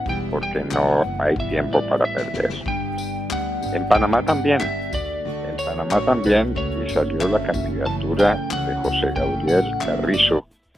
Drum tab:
TB |----------------|--x---x---x---x-|--x---x---x---x-|--x---x---x---x-|
CP |----x-----------|----x-------x---|----x-------x---|----x-------x---|
SD |-------------ooo|----------------|----------------|----------------|
BD |o-------o-------|o-------o-----o-|--------o-----o-|--------o-------|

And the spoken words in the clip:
porque no hay tiempo para perder. En Panamá también, en Panamá también, y salió la candidatura de José Gabriel Carrizo,